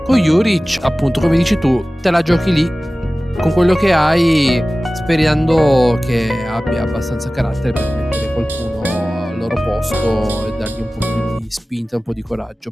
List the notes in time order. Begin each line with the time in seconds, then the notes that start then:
Already playing: C#3 B3 D#4 F4 C#5
0.09 F2 B3 D#4 F4
0.13 C5 D#5
0.19 C#5
0.85 F1 D#5
1.18 F#1 A#3 D#4 F#4
1.22 C#5
2.28 A#1 A#3 D#4 F#4 C#5
2.32 A#4 C#5
2.38 D#5
3.03 F1
3.35 G#3 F4 F#4
3.39 F#1 A#4 D#5
3.70 C5
3.75 C#5
4.45 A#1 A#2 A#3 E4 F#4 C5 D#5
4.55 C#5
4.85 F#5
5.22 A#1
5.50 C5
5.55 B1 B2 B3 D4 F#4 C#5
5.59 C#5
6.30 B4
6.64 D2 B3 D4 F#4 A#4
6.68 D5
7.39 C2
7.74 C#2 C#3 B3 D#4 F4 C#5 D#5, tambourine
8.12 C#5, tambourine
8.50 tambourine
8.82 F2 B3 D#4 E4 C#5 D#5, tambourine
8.91 F4
9.30 C#5
9.51 D5
9.56 F1 D#5
9.90 F#1 A#3 D#4 F#4 C#5, tambourine
9.94 C5
10.01 C#5
10.29 tambourine
10.66 tambourine
11.00 A#1 A3 D#4 F#4 C#5, tambourine
11.06 A#3